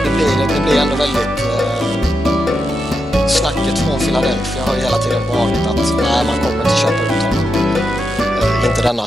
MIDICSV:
0, 0, Header, 1, 8, 480
1, 0, Start_track
1, 0, Tempo, 440529
1, 768, Time_signature, 4, 2, 24, 8
1, 9675, End_track
2, 0, Start_track
2, 0, Title_t, "Trumpet"
2, 0, Program_c, 0, 56
2, 59, Note_on_c, 0, 71, 105
2, 546, Note_on_c, 0, 69, 101
2, 563, Note_off_c, 0, 71, 0
2, 1021, Note_on_c, 0, 67, 93
2, 1038, Note_off_c, 0, 69, 0
2, 1975, Note_off_c, 0, 67, 0
2, 6554, Note_on_c, 0, 73, 92
2, 6796, Note_on_c, 0, 71, 85
2, 6812, Note_off_c, 0, 73, 0
2, 7043, Note_on_c, 0, 69, 91
2, 7059, Note_off_c, 0, 71, 0
2, 7265, Note_off_c, 0, 69, 0
2, 7275, Note_on_c, 0, 71, 82
2, 7485, Note_off_c, 0, 71, 0
2, 7512, Note_on_c, 0, 73, 109
2, 7740, Note_on_c, 0, 71, 97
2, 7757, Note_off_c, 0, 73, 0
2, 7994, Note_on_c, 0, 69, 85
2, 8010, Note_off_c, 0, 71, 0
2, 8055, Note_on_c, 0, 71, 73
2, 8071, Note_off_c, 0, 69, 0
2, 8127, Note_on_c, 0, 69, 89
2, 8144, Note_off_c, 0, 71, 0
2, 8463, Note_on_c, 0, 71, 102
2, 8480, Note_off_c, 0, 69, 0
2, 8703, Note_on_c, 0, 73, 93
2, 8719, Note_off_c, 0, 71, 0
2, 8932, Note_off_c, 0, 73, 0
2, 8938, Note_on_c, 0, 74, 108
2, 9171, Note_on_c, 0, 76, 105
2, 9187, Note_off_c, 0, 74, 0
2, 9675, Note_off_c, 0, 76, 0
2, 9675, End_track
3, 0, Start_track
3, 0, Title_t, "Cuban tres"
3, 0, Program_c, 1, 25
3, 51, Note_on_c, 1, 67, 80
3, 515, Note_off_c, 1, 67, 0
3, 531, Note_on_c, 1, 71, 87
3, 762, Note_off_c, 1, 71, 0
3, 771, Note_on_c, 1, 59, 88
3, 1235, Note_off_c, 1, 59, 0
3, 1253, Note_on_c, 1, 62, 74
3, 1484, Note_off_c, 1, 62, 0
3, 1494, Note_on_c, 1, 73, 84
3, 1957, Note_off_c, 1, 73, 0
3, 1971, Note_on_c, 1, 67, 86
3, 2435, Note_off_c, 1, 67, 0
3, 2453, Note_on_c, 1, 74, 89
3, 2916, Note_off_c, 1, 74, 0
3, 2930, Note_on_c, 1, 69, 76
3, 3395, Note_off_c, 1, 69, 0
3, 3412, Note_on_c, 1, 61, 98
3, 3643, Note_off_c, 1, 61, 0
3, 3647, Note_on_c, 1, 64, 77
3, 3880, Note_off_c, 1, 64, 0
3, 3888, Note_on_c, 1, 67, 76
3, 4354, Note_off_c, 1, 67, 0
3, 4366, Note_on_c, 1, 71, 86
3, 4600, Note_off_c, 1, 71, 0
3, 4607, Note_on_c, 1, 59, 80
3, 5073, Note_off_c, 1, 59, 0
3, 5083, Note_on_c, 1, 62, 65
3, 5319, Note_off_c, 1, 62, 0
3, 5330, Note_on_c, 1, 73, 83
3, 5795, Note_off_c, 1, 73, 0
3, 5812, Note_on_c, 1, 67, 80
3, 6276, Note_off_c, 1, 67, 0
3, 6286, Note_on_c, 1, 74, 74
3, 6753, Note_off_c, 1, 74, 0
3, 6766, Note_on_c, 1, 69, 74
3, 7233, Note_off_c, 1, 69, 0
3, 7246, Note_on_c, 1, 61, 94
3, 7479, Note_off_c, 1, 61, 0
3, 7480, Note_on_c, 1, 64, 68
3, 7716, Note_off_c, 1, 64, 0
3, 7730, Note_on_c, 1, 67, 80
3, 8194, Note_off_c, 1, 67, 0
3, 8211, Note_on_c, 1, 71, 81
3, 8442, Note_off_c, 1, 71, 0
3, 8446, Note_on_c, 1, 59, 86
3, 8912, Note_off_c, 1, 59, 0
3, 8925, Note_on_c, 1, 62, 67
3, 9159, Note_off_c, 1, 62, 0
3, 9168, Note_on_c, 1, 73, 82
3, 9633, Note_off_c, 1, 73, 0
3, 9675, End_track
4, 0, Start_track
4, 0, Title_t, "Nylon-string guitar"
4, 0, Program_c, 2, 24
4, 71, Note_on_c, 2, 64, 88
4, 539, Note_off_c, 2, 64, 0
4, 545, Note_on_c, 2, 62, 81
4, 1032, Note_off_c, 2, 62, 0
4, 1032, Note_on_c, 2, 59, 69
4, 1980, Note_off_c, 2, 59, 0
4, 6547, Note_on_c, 2, 66, 81
4, 6793, Note_off_c, 2, 66, 0
4, 6793, Note_on_c, 2, 62, 72
4, 7030, Note_off_c, 2, 62, 0
4, 7030, Note_on_c, 2, 61, 77
4, 7259, Note_off_c, 2, 61, 0
4, 7270, Note_on_c, 2, 62, 73
4, 7483, Note_off_c, 2, 62, 0
4, 7507, Note_on_c, 2, 64, 80
4, 7744, Note_off_c, 2, 64, 0
4, 7744, Note_on_c, 2, 62, 72
4, 7968, Note_off_c, 2, 62, 0
4, 7968, Note_on_c, 2, 61, 82
4, 8042, Note_off_c, 2, 61, 0
4, 8042, Note_on_c, 2, 62, 68
4, 8130, Note_off_c, 2, 62, 0
4, 8130, Note_on_c, 2, 61, 80
4, 8450, Note_off_c, 2, 61, 0
4, 8450, Note_on_c, 2, 62, 78
4, 8690, Note_off_c, 2, 62, 0
4, 8690, Note_on_c, 2, 64, 84
4, 8929, Note_off_c, 2, 64, 0
4, 8931, Note_on_c, 2, 66, 90
4, 9178, Note_off_c, 2, 66, 0
4, 9178, Note_on_c, 2, 67, 86
4, 9675, Note_off_c, 2, 67, 0
4, 9675, End_track
5, 0, Start_track
5, 0, Title_t, "Steel-string acoustic guitar"
5, 0, Program_c, 3, 25
5, 52, Note_on_c, 3, 64, 69
5, 63, Note_on_c, 3, 61, 73
5, 73, Note_on_c, 3, 55, 62
5, 281, Note_off_c, 3, 64, 0
5, 286, Note_off_c, 3, 55, 0
5, 286, Note_off_c, 3, 61, 0
5, 288, Note_on_c, 3, 52, 53
5, 299, Note_on_c, 3, 55, 52
5, 307, Note_on_c, 3, 61, 61
5, 310, Note_on_c, 3, 64, 63
5, 513, Note_off_c, 3, 64, 0
5, 518, Note_off_c, 3, 52, 0
5, 524, Note_off_c, 3, 55, 0
5, 526, Note_on_c, 3, 64, 83
5, 528, Note_off_c, 3, 61, 0
5, 541, Note_on_c, 3, 61, 68
5, 546, Note_on_c, 3, 55, 65
5, 757, Note_off_c, 3, 55, 0
5, 758, Note_off_c, 3, 64, 0
5, 765, Note_off_c, 3, 61, 0
5, 770, Note_on_c, 3, 55, 73
5, 781, Note_on_c, 3, 59, 88
5, 789, Note_on_c, 3, 66, 78
5, 1240, Note_off_c, 3, 55, 0
5, 1245, Note_off_c, 3, 59, 0
5, 1249, Note_off_c, 3, 66, 0
5, 1254, Note_on_c, 3, 55, 48
5, 1259, Note_on_c, 3, 59, 64
5, 1721, Note_off_c, 3, 55, 0
5, 1724, Note_off_c, 3, 59, 0
5, 1966, Note_on_c, 3, 64, 75
5, 1974, Note_on_c, 3, 61, 73
5, 1988, Note_on_c, 3, 55, 64
5, 2197, Note_off_c, 3, 64, 0
5, 2201, Note_off_c, 3, 55, 0
5, 2201, Note_off_c, 3, 61, 0
5, 2205, Note_on_c, 3, 52, 53
5, 2214, Note_on_c, 3, 55, 59
5, 2219, Note_on_c, 3, 61, 54
5, 2225, Note_on_c, 3, 64, 57
5, 2437, Note_off_c, 3, 52, 0
5, 2437, Note_off_c, 3, 64, 0
5, 2441, Note_off_c, 3, 55, 0
5, 2444, Note_off_c, 3, 61, 0
5, 2450, Note_on_c, 3, 64, 80
5, 2462, Note_on_c, 3, 61, 75
5, 2469, Note_on_c, 3, 55, 61
5, 2679, Note_off_c, 3, 64, 0
5, 2685, Note_off_c, 3, 61, 0
5, 2685, Note_on_c, 3, 50, 75
5, 2689, Note_off_c, 3, 55, 0
5, 2695, Note_on_c, 3, 57, 86
5, 2699, Note_on_c, 3, 61, 84
5, 2706, Note_on_c, 3, 66, 81
5, 3152, Note_off_c, 3, 50, 0
5, 3162, Note_off_c, 3, 57, 0
5, 3164, Note_off_c, 3, 61, 0
5, 3165, Note_on_c, 3, 50, 52
5, 3168, Note_off_c, 3, 66, 0
5, 3177, Note_on_c, 3, 57, 58
5, 3183, Note_on_c, 3, 61, 55
5, 3191, Note_on_c, 3, 66, 57
5, 3637, Note_off_c, 3, 50, 0
5, 3639, Note_off_c, 3, 61, 0
5, 3643, Note_off_c, 3, 57, 0
5, 3650, Note_off_c, 3, 66, 0
5, 3873, Note_on_c, 3, 64, 75
5, 3884, Note_on_c, 3, 61, 66
5, 3892, Note_on_c, 3, 55, 64
5, 4111, Note_off_c, 3, 64, 0
5, 4117, Note_off_c, 3, 61, 0
5, 4121, Note_off_c, 3, 55, 0
5, 4126, Note_on_c, 3, 52, 55
5, 4132, Note_on_c, 3, 55, 59
5, 4142, Note_on_c, 3, 61, 59
5, 4149, Note_on_c, 3, 64, 61
5, 4350, Note_off_c, 3, 64, 0
5, 4358, Note_off_c, 3, 52, 0
5, 4359, Note_off_c, 3, 61, 0
5, 4361, Note_off_c, 3, 55, 0
5, 4363, Note_on_c, 3, 64, 81
5, 4372, Note_on_c, 3, 61, 61
5, 4383, Note_on_c, 3, 55, 68
5, 4580, Note_off_c, 3, 55, 0
5, 4593, Note_on_c, 3, 55, 78
5, 4596, Note_off_c, 3, 64, 0
5, 4601, Note_off_c, 3, 61, 0
5, 4607, Note_on_c, 3, 59, 84
5, 4616, Note_on_c, 3, 66, 81
5, 5071, Note_off_c, 3, 55, 0
5, 5078, Note_off_c, 3, 59, 0
5, 5083, Note_off_c, 3, 66, 0
5, 5086, Note_on_c, 3, 55, 52
5, 5092, Note_on_c, 3, 59, 55
5, 5100, Note_on_c, 3, 66, 61
5, 5558, Note_off_c, 3, 55, 0
5, 5561, Note_off_c, 3, 59, 0
5, 5565, Note_off_c, 3, 66, 0
5, 5802, Note_on_c, 3, 64, 69
5, 5814, Note_on_c, 3, 61, 69
5, 5825, Note_on_c, 3, 55, 61
5, 6036, Note_off_c, 3, 64, 0
5, 6042, Note_off_c, 3, 61, 0
5, 6047, Note_off_c, 3, 55, 0
5, 6053, Note_on_c, 3, 52, 53
5, 6060, Note_on_c, 3, 55, 59
5, 6068, Note_on_c, 3, 61, 55
5, 6071, Note_on_c, 3, 64, 55
5, 6280, Note_off_c, 3, 64, 0
5, 6281, Note_off_c, 3, 52, 0
5, 6285, Note_off_c, 3, 55, 0
5, 6289, Note_off_c, 3, 61, 0
5, 6293, Note_on_c, 3, 64, 78
5, 6302, Note_on_c, 3, 61, 71
5, 6315, Note_on_c, 3, 55, 54
5, 6521, Note_off_c, 3, 64, 0
5, 6525, Note_off_c, 3, 61, 0
5, 6532, Note_off_c, 3, 55, 0
5, 6539, Note_on_c, 3, 50, 75
5, 6545, Note_on_c, 3, 57, 81
5, 6551, Note_on_c, 3, 61, 82
5, 6556, Note_on_c, 3, 66, 97
5, 7004, Note_off_c, 3, 50, 0
5, 7007, Note_off_c, 3, 57, 0
5, 7010, Note_off_c, 3, 61, 0
5, 7012, Note_off_c, 3, 66, 0
5, 7015, Note_on_c, 3, 50, 46
5, 7025, Note_on_c, 3, 57, 54
5, 7028, Note_on_c, 3, 61, 53
5, 7039, Note_on_c, 3, 66, 61
5, 7482, Note_off_c, 3, 50, 0
5, 7487, Note_off_c, 3, 57, 0
5, 7488, Note_off_c, 3, 61, 0
5, 7494, Note_off_c, 3, 66, 0
5, 7723, Note_on_c, 3, 64, 70
5, 7736, Note_on_c, 3, 61, 66
5, 7746, Note_on_c, 3, 55, 65
5, 7956, Note_off_c, 3, 64, 0
5, 7962, Note_off_c, 3, 61, 0
5, 7967, Note_off_c, 3, 55, 0
5, 7972, Note_on_c, 3, 52, 51
5, 7979, Note_on_c, 3, 55, 54
5, 7984, Note_on_c, 3, 61, 65
5, 7993, Note_on_c, 3, 64, 58
5, 8198, Note_off_c, 3, 64, 0
5, 8200, Note_off_c, 3, 52, 0
5, 8204, Note_off_c, 3, 55, 0
5, 8206, Note_off_c, 3, 61, 0
5, 8211, Note_on_c, 3, 64, 77
5, 8223, Note_on_c, 3, 61, 72
5, 8229, Note_on_c, 3, 55, 64
5, 8428, Note_off_c, 3, 55, 0
5, 8440, Note_off_c, 3, 64, 0
5, 8441, Note_on_c, 3, 55, 73
5, 8446, Note_off_c, 3, 61, 0
5, 8454, Note_on_c, 3, 59, 87
5, 8466, Note_on_c, 3, 66, 89
5, 8911, Note_off_c, 3, 55, 0
5, 8920, Note_off_c, 3, 59, 0
5, 8924, Note_on_c, 3, 55, 54
5, 8926, Note_off_c, 3, 66, 0
5, 8937, Note_on_c, 3, 59, 52
5, 8949, Note_on_c, 3, 66, 53
5, 9396, Note_off_c, 3, 55, 0
5, 9402, Note_off_c, 3, 59, 0
5, 9408, Note_off_c, 3, 66, 0
5, 9675, End_track
6, 0, Start_track
6, 0, Title_t, "Upright bass"
6, 0, Program_c, 4, 32
6, 0, Note_on_c, 4, 33, 95
6, 243, Note_off_c, 4, 33, 0
6, 293, Note_on_c, 4, 31, 91
6, 1423, Note_off_c, 4, 31, 0
6, 1489, Note_on_c, 4, 33, 89
6, 2165, Note_off_c, 4, 33, 0
6, 2205, Note_on_c, 4, 38, 99
6, 3339, Note_off_c, 4, 38, 0
6, 3408, Note_on_c, 4, 33, 96
6, 4084, Note_off_c, 4, 33, 0
6, 4117, Note_on_c, 4, 31, 90
6, 5255, Note_off_c, 4, 31, 0
6, 5323, Note_on_c, 4, 33, 89
6, 6002, Note_off_c, 4, 33, 0
6, 6036, Note_on_c, 4, 38, 96
6, 7174, Note_off_c, 4, 38, 0
6, 7243, Note_on_c, 4, 33, 93
6, 7921, Note_off_c, 4, 33, 0
6, 7966, Note_on_c, 4, 31, 90
6, 9098, Note_off_c, 4, 31, 0
6, 9167, Note_on_c, 4, 33, 95
6, 9675, Note_off_c, 4, 33, 0
6, 9675, End_track
7, 0, Start_track
7, 0, Title_t, "Muted steel-string acoustic guitar strokes"
7, 1735, Note_on_c, 9, 29, 62
7, 1844, Note_off_c, 9, 29, 0
7, 3646, Note_on_c, 9, 29, 70
7, 3755, Note_off_c, 9, 29, 0
7, 5572, Note_on_c, 9, 29, 57
7, 5681, Note_off_c, 9, 29, 0
7, 7493, Note_on_c, 9, 29, 68
7, 7602, Note_off_c, 9, 29, 0
7, 9407, Note_on_c, 9, 29, 73
7, 9516, Note_off_c, 9, 29, 0
7, 9675, End_track
8, 0, Start_track
8, 0, Title_t, "Drums"
8, 50, Note_on_c, 9, 63, 38
8, 159, Note_off_c, 9, 63, 0
8, 293, Note_on_c, 9, 56, 64
8, 293, Note_on_c, 9, 63, 90
8, 294, Note_on_c, 9, 73, 81
8, 402, Note_off_c, 9, 56, 0
8, 402, Note_off_c, 9, 63, 0
8, 403, Note_off_c, 9, 73, 0
8, 534, Note_on_c, 9, 63, 36
8, 534, Note_on_c, 9, 73, 80
8, 535, Note_on_c, 9, 56, 76
8, 643, Note_off_c, 9, 63, 0
8, 643, Note_off_c, 9, 73, 0
8, 644, Note_off_c, 9, 56, 0
8, 772, Note_on_c, 9, 56, 104
8, 772, Note_on_c, 9, 63, 35
8, 774, Note_on_c, 9, 74, 76
8, 881, Note_off_c, 9, 56, 0
8, 881, Note_off_c, 9, 63, 0
8, 883, Note_off_c, 9, 74, 0
8, 1008, Note_on_c, 9, 63, 32
8, 1117, Note_off_c, 9, 63, 0
8, 1245, Note_on_c, 9, 63, 109
8, 1253, Note_on_c, 9, 56, 75
8, 1254, Note_on_c, 9, 73, 72
8, 1354, Note_off_c, 9, 63, 0
8, 1362, Note_off_c, 9, 56, 0
8, 1363, Note_off_c, 9, 73, 0
8, 1492, Note_on_c, 9, 73, 75
8, 1496, Note_on_c, 9, 56, 69
8, 1601, Note_off_c, 9, 73, 0
8, 1605, Note_off_c, 9, 56, 0
8, 1729, Note_on_c, 9, 63, 37
8, 1730, Note_on_c, 9, 74, 74
8, 1733, Note_on_c, 9, 56, 115
8, 1838, Note_off_c, 9, 63, 0
8, 1839, Note_off_c, 9, 74, 0
8, 1842, Note_off_c, 9, 56, 0
8, 1963, Note_on_c, 9, 63, 36
8, 2072, Note_off_c, 9, 63, 0
8, 2205, Note_on_c, 9, 63, 83
8, 2212, Note_on_c, 9, 56, 65
8, 2212, Note_on_c, 9, 73, 83
8, 2314, Note_off_c, 9, 63, 0
8, 2321, Note_off_c, 9, 56, 0
8, 2321, Note_off_c, 9, 73, 0
8, 2455, Note_on_c, 9, 63, 90
8, 2457, Note_on_c, 9, 73, 76
8, 2564, Note_off_c, 9, 63, 0
8, 2566, Note_off_c, 9, 73, 0
8, 2691, Note_on_c, 9, 63, 38
8, 2693, Note_on_c, 9, 56, 113
8, 2697, Note_on_c, 9, 74, 71
8, 2800, Note_off_c, 9, 63, 0
8, 2802, Note_off_c, 9, 56, 0
8, 2806, Note_off_c, 9, 74, 0
8, 2933, Note_on_c, 9, 63, 38
8, 3042, Note_off_c, 9, 63, 0
8, 3170, Note_on_c, 9, 73, 70
8, 3177, Note_on_c, 9, 63, 99
8, 3180, Note_on_c, 9, 56, 77
8, 3279, Note_off_c, 9, 73, 0
8, 3286, Note_off_c, 9, 63, 0
8, 3289, Note_off_c, 9, 56, 0
8, 3411, Note_on_c, 9, 73, 74
8, 3416, Note_on_c, 9, 56, 68
8, 3419, Note_on_c, 9, 63, 37
8, 3419, Note_on_c, 9, 64, 90
8, 3520, Note_off_c, 9, 73, 0
8, 3525, Note_off_c, 9, 56, 0
8, 3528, Note_off_c, 9, 63, 0
8, 3528, Note_off_c, 9, 64, 0
8, 3643, Note_on_c, 9, 74, 80
8, 3653, Note_on_c, 9, 56, 124
8, 3653, Note_on_c, 9, 63, 41
8, 3752, Note_off_c, 9, 74, 0
8, 3762, Note_off_c, 9, 56, 0
8, 3762, Note_off_c, 9, 63, 0
8, 3902, Note_on_c, 9, 63, 39
8, 4011, Note_off_c, 9, 63, 0
8, 4125, Note_on_c, 9, 56, 69
8, 4127, Note_on_c, 9, 73, 79
8, 4137, Note_on_c, 9, 63, 83
8, 4234, Note_off_c, 9, 56, 0
8, 4236, Note_off_c, 9, 73, 0
8, 4246, Note_off_c, 9, 63, 0
8, 4363, Note_on_c, 9, 56, 74
8, 4366, Note_on_c, 9, 73, 73
8, 4376, Note_on_c, 9, 63, 35
8, 4472, Note_off_c, 9, 56, 0
8, 4475, Note_off_c, 9, 73, 0
8, 4485, Note_off_c, 9, 63, 0
8, 4606, Note_on_c, 9, 56, 105
8, 4608, Note_on_c, 9, 74, 73
8, 4613, Note_on_c, 9, 63, 37
8, 4715, Note_off_c, 9, 56, 0
8, 4717, Note_off_c, 9, 74, 0
8, 4722, Note_off_c, 9, 63, 0
8, 4849, Note_on_c, 9, 63, 38
8, 4958, Note_off_c, 9, 63, 0
8, 5081, Note_on_c, 9, 73, 74
8, 5085, Note_on_c, 9, 63, 99
8, 5089, Note_on_c, 9, 56, 72
8, 5190, Note_off_c, 9, 73, 0
8, 5194, Note_off_c, 9, 63, 0
8, 5198, Note_off_c, 9, 56, 0
8, 5322, Note_on_c, 9, 56, 71
8, 5324, Note_on_c, 9, 73, 79
8, 5431, Note_off_c, 9, 56, 0
8, 5433, Note_off_c, 9, 73, 0
8, 5558, Note_on_c, 9, 74, 72
8, 5560, Note_on_c, 9, 63, 36
8, 5563, Note_on_c, 9, 56, 117
8, 5667, Note_off_c, 9, 74, 0
8, 5669, Note_off_c, 9, 63, 0
8, 5672, Note_off_c, 9, 56, 0
8, 5799, Note_on_c, 9, 63, 36
8, 5907, Note_off_c, 9, 63, 0
8, 6037, Note_on_c, 9, 63, 83
8, 6038, Note_on_c, 9, 73, 72
8, 6044, Note_on_c, 9, 56, 68
8, 6146, Note_off_c, 9, 63, 0
8, 6147, Note_off_c, 9, 73, 0
8, 6153, Note_off_c, 9, 56, 0
8, 6277, Note_on_c, 9, 63, 83
8, 6285, Note_on_c, 9, 73, 75
8, 6386, Note_off_c, 9, 63, 0
8, 6394, Note_off_c, 9, 73, 0
8, 6517, Note_on_c, 9, 63, 36
8, 6521, Note_on_c, 9, 56, 109
8, 6527, Note_on_c, 9, 74, 76
8, 6626, Note_off_c, 9, 63, 0
8, 6630, Note_off_c, 9, 56, 0
8, 6636, Note_off_c, 9, 74, 0
8, 6764, Note_on_c, 9, 63, 37
8, 6873, Note_off_c, 9, 63, 0
8, 7004, Note_on_c, 9, 56, 77
8, 7007, Note_on_c, 9, 73, 78
8, 7008, Note_on_c, 9, 63, 93
8, 7113, Note_off_c, 9, 56, 0
8, 7116, Note_off_c, 9, 73, 0
8, 7117, Note_off_c, 9, 63, 0
8, 7240, Note_on_c, 9, 63, 37
8, 7240, Note_on_c, 9, 64, 88
8, 7251, Note_on_c, 9, 56, 65
8, 7251, Note_on_c, 9, 73, 70
8, 7349, Note_off_c, 9, 63, 0
8, 7349, Note_off_c, 9, 64, 0
8, 7359, Note_off_c, 9, 56, 0
8, 7360, Note_off_c, 9, 73, 0
8, 7480, Note_on_c, 9, 63, 39
8, 7490, Note_on_c, 9, 56, 112
8, 7497, Note_on_c, 9, 74, 74
8, 7589, Note_off_c, 9, 63, 0
8, 7599, Note_off_c, 9, 56, 0
8, 7606, Note_off_c, 9, 74, 0
8, 7722, Note_on_c, 9, 63, 37
8, 7831, Note_off_c, 9, 63, 0
8, 7968, Note_on_c, 9, 63, 90
8, 7970, Note_on_c, 9, 56, 68
8, 7979, Note_on_c, 9, 73, 83
8, 8077, Note_off_c, 9, 63, 0
8, 8079, Note_off_c, 9, 56, 0
8, 8088, Note_off_c, 9, 73, 0
8, 8206, Note_on_c, 9, 63, 36
8, 8212, Note_on_c, 9, 56, 75
8, 8215, Note_on_c, 9, 73, 74
8, 8315, Note_off_c, 9, 63, 0
8, 8321, Note_off_c, 9, 56, 0
8, 8324, Note_off_c, 9, 73, 0
8, 8444, Note_on_c, 9, 63, 36
8, 8447, Note_on_c, 9, 56, 97
8, 8454, Note_on_c, 9, 74, 76
8, 8552, Note_off_c, 9, 63, 0
8, 8556, Note_off_c, 9, 56, 0
8, 8563, Note_off_c, 9, 74, 0
8, 8684, Note_on_c, 9, 63, 37
8, 8793, Note_off_c, 9, 63, 0
8, 8920, Note_on_c, 9, 63, 103
8, 8929, Note_on_c, 9, 56, 72
8, 8931, Note_on_c, 9, 73, 74
8, 9029, Note_off_c, 9, 63, 0
8, 9038, Note_off_c, 9, 56, 0
8, 9040, Note_off_c, 9, 73, 0
8, 9165, Note_on_c, 9, 56, 67
8, 9176, Note_on_c, 9, 73, 72
8, 9274, Note_off_c, 9, 56, 0
8, 9285, Note_off_c, 9, 73, 0
8, 9405, Note_on_c, 9, 63, 37
8, 9408, Note_on_c, 9, 56, 109
8, 9416, Note_on_c, 9, 74, 77
8, 9514, Note_off_c, 9, 63, 0
8, 9517, Note_off_c, 9, 56, 0
8, 9525, Note_off_c, 9, 74, 0
8, 9675, End_track
0, 0, End_of_file